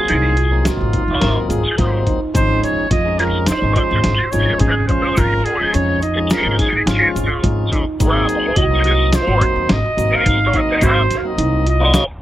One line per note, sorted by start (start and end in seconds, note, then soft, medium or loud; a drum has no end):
0.00 0.37 F#3 medium
0.00 0.37 A#3 medium
0.00 0.37 C4 medium
0.00 0.38 F4 medium
0.00 0.66 G#4 loud
0.08 0.66 C2 medium
0.08 0.33 D#4 medium
0.08 closed hi-hat medium
0.37 0.62 F4 medium
0.37 closed hi-hat medium
0.51 1.03 F#3 medium
0.51 1.04 A#3 medium
0.51 1.04 C4 medium
0.51 1.04 D#4 medium
0.65 1.75 F4 medium
0.65 0.90 F#4 medium
0.65 snare loud
0.65 closed hi-hat medium
0.65 shaker medium
0.81 0.91 G#1 medium
0.93 1.43 D#4 medium
0.93 kick medium
0.93 closed hi-hat medium
1.08 1.19 D#2 medium
1.20 1.33 G#1 medium
1.20 1.63 F#3 medium
1.20 1.64 A#3 medium
1.20 1.64 C4 medium
1.20 1.64 D#4 medium
1.20 1.51 A#4 medium
1.20 snare loud
1.20 closed hi-hat medium
1.49 1.61 G#1 medium
1.49 1.75 F4 medium
1.49 1.80 G#4 medium
1.49 closed hi-hat medium
1.49 shaker soft
1.77 2.01 G#1 medium
1.77 2.20 F#3 medium
1.77 2.20 A#3 medium
1.77 2.21 C4 medium
1.77 2.21 D#4 medium
1.77 2.03 F4 medium
1.77 2.21 C5 medium
1.77 kick medium
1.77 snare soft
1.77 closed hi-hat medium
2.06 2.31 D#4 medium
2.06 kick medium
2.06 closed hi-hat medium
2.34 2.57 G#1 loud
2.34 2.87 F3 medium
2.34 2.87 G#3 medium
2.34 2.87 C#4 medium
2.34 2.87 D#4 medium
2.34 2.84 D#4 medium
2.34 2.62 C5 loud
2.34 kick loud
2.34 closed hi-hat medium
2.34 shaker medium
2.64 2.90 C#5 loud
2.64 closed hi-hat medium
2.64 shaker soft
2.91 3.47 F2 medium
2.91 3.16 F4 medium
2.91 3.21 D#5 loud
2.91 kick loud
2.91 snare soft
2.91 closed hi-hat medium
3.05 3.47 F3 medium
3.05 3.47 G#3 medium
3.05 3.47 C#4 medium
3.05 3.48 D#4 medium
3.19 3.44 F4 medium
3.19 3.49 A#4 medium
3.19 snare soft
3.19 closed hi-hat medium
3.46 3.72 D#4 medium
3.46 3.74 C5 medium
3.46 snare loud
3.46 closed hi-hat medium
3.46 shaker medium
3.62 3.73 G#1 medium
3.62 4.14 F3 medium
3.62 4.15 G#3 medium
3.62 4.15 C#4 medium
3.62 4.15 D#4 medium
3.75 4.25 F4 medium
3.75 4.33 C5 medium
3.75 kick medium
3.75 closed hi-hat medium
3.91 4.02 G#1 medium
4.04 4.16 G#1 medium
4.04 snare medium
4.04 closed hi-hat medium
4.31 4.45 G#1 medium
4.31 4.74 F3 medium
4.31 4.75 G#3 medium
4.31 4.75 C#4 medium
4.31 4.75 D#4 medium
4.31 4.58 F4 medium
4.31 4.62 C#5 medium
4.31 closed hi-hat medium
4.31 shaker soft
4.59 4.83 G#1 medium
4.59 4.85 C#4 medium
4.59 4.88 G#4 medium
4.59 kick loud
4.59 closed hi-hat medium
4.88 5.42 F3 medium
4.88 5.42 G#3 medium
4.88 5.14 C#4 medium
4.88 5.42 C#4 medium
4.88 5.42 F4 medium
4.88 5.20 C5 medium
4.88 kick medium
4.88 closed hi-hat soft
5.17 5.40 G#1 loud
5.17 5.66 F4 medium
5.17 5.46 A#4 loud
5.17 kick loud
5.17 closed hi-hat medium
5.17 shaker soft
5.45 5.76 G#4 medium
5.45 closed hi-hat medium
5.60 6.02 F3 medium
5.60 6.02 G#3 medium
5.60 6.02 C#4 medium
5.60 6.03 D#4 medium
5.74 6.31 F2 medium
5.74 5.99 C#4 medium
5.74 6.01 C#5 medium
5.74 closed hi-hat medium
5.74 shaker soft
6.02 6.27 D#4 medium
6.02 6.33 D#5 medium
6.02 closed hi-hat medium
6.02 shaker soft
6.16 6.69 F3 medium
6.16 6.69 G#3 medium
6.16 6.69 C#4 medium
6.16 6.69 D#4 medium
6.30 6.55 F4 medium
6.30 6.58 A#4 medium
6.30 snare loud
6.30 closed hi-hat medium
6.30 shaker medium
6.45 6.56 G#1 medium
6.59 7.08 D#4 medium
6.59 6.89 G#4 medium
6.59 kick medium
6.59 snare soft
6.59 closed hi-hat medium
6.72 6.84 G#1 medium
6.86 6.98 G#1 medium
6.86 7.29 F3 medium
6.86 7.29 G#3 medium
6.86 7.29 C#4 medium
6.86 7.72 F4 medium
6.86 7.30 F4 medium
6.86 snare loud
6.86 closed hi-hat medium
6.86 shaker soft
7.15 7.27 G#1 medium
7.15 7.40 F4 medium
7.15 closed hi-hat medium
7.15 shaker soft
7.42 7.66 G#1 medium
7.42 7.85 F3 medium
7.42 7.85 G#3 medium
7.42 7.85 C#4 medium
7.42 7.86 D#4 medium
7.42 7.68 F4 medium
7.42 kick loud
7.42 closed hi-hat medium
7.72 7.97 D#4 medium
7.72 kick medium
7.72 closed hi-hat medium
7.99 8.23 G#1 medium
7.99 8.52 F#3 medium
7.99 8.53 A#3 medium
7.99 8.53 C4 medium
7.99 8.49 D#4 medium
7.99 8.53 D#4 medium
7.99 8.58 G#4 medium
7.99 kick loud
7.99 closed hi-hat medium
7.99 shaker medium
8.29 closed hi-hat medium
8.29 shaker soft
8.56 9.13 C2 medium
8.56 8.81 F#4 medium
8.56 9.16 D#5 loud
8.56 kick loud
8.56 closed hi-hat medium
8.70 9.12 F#3 medium
8.70 9.12 A#3 medium
8.70 9.12 C4 medium
8.70 9.13 D#4 medium
8.84 9.09 F#4 medium
8.84 snare soft
8.84 closed hi-hat medium
9.13 9.38 F4 medium
9.13 9.74 C5 medium
9.13 snare loud
9.13 closed hi-hat medium
9.13 shaker medium
9.26 9.38 G#1 medium
9.26 9.79 F#3 medium
9.26 9.79 A#3 medium
9.26 9.79 C4 medium
9.26 9.80 D#4 medium
9.41 9.90 F#4 medium
9.41 kick medium
9.41 closed hi-hat medium
9.56 9.67 D#2 medium
9.69 9.81 G#1 medium
9.69 10.17 D#5 medium
9.69 snare loud
9.69 closed hi-hat medium
9.96 10.08 G#1 medium
9.96 10.39 F#3 medium
9.96 10.39 A#3 medium
9.96 10.39 C4 medium
9.96 10.40 D#4 medium
9.96 10.22 F#4 medium
9.96 closed hi-hat medium
9.96 shaker soft
10.15 10.59 F5 loud
10.26 10.48 G#1 medium
10.26 10.50 D#4 medium
10.26 kick medium
10.26 closed hi-hat medium
10.53 11.06 F#3 medium
10.53 11.06 A#3 medium
10.53 11.07 C4 medium
10.53 10.78 D#4 medium
10.53 11.07 D#4 medium
10.53 kick medium
10.53 closed hi-hat medium
10.58 10.84 D#5 medium
10.81 11.04 G#1 loud
10.81 11.31 F#4 medium
10.81 11.19 C5 loud
10.81 kick loud
10.81 closed hi-hat medium
10.81 shaker medium
11.11 snare soft
11.11 closed hi-hat medium
11.11 shaker soft
11.18 11.28 F5 medium
11.24 11.66 F#3 medium
11.24 11.66 A#3 medium
11.24 11.66 C4 medium
11.24 11.67 D#4 medium
11.24 11.68 D#5 loud
11.38 11.94 C2 medium
11.38 11.62 D#4 medium
11.38 closed hi-hat medium
11.66 11.91 F4 medium
11.66 12.04 D#5 medium
11.66 closed hi-hat medium
11.79 12.04 F#3 medium
11.79 12.04 A#3 medium
11.79 12.04 C4 medium
11.79 12.04 D#4 medium
11.94 12.04 F#4 medium
11.94 snare loud
11.94 closed hi-hat medium
11.94 shaker medium